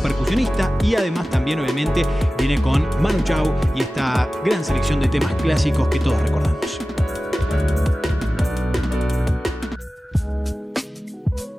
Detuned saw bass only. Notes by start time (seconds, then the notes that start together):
Already playing: F#1
0.45 F#1
0.80 F#1
1.86 F#1
2.39 F#1
2.56 C#2
2.74 F#1
3.27 F#1
3.62 F#1
4.68 F#1
5.03 B1
5.21 F#2
5.39 C#2
5.56 D2
6.09 D2
6.45 D2
7.51 D2
8.04 D2
8.21 A1
8.39 B1
8.92 B1
9.27 B1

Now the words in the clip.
percusionista. Y además también obviamente viene con Manu Chao y esta gran selección de temas clásicos que todos recordamos.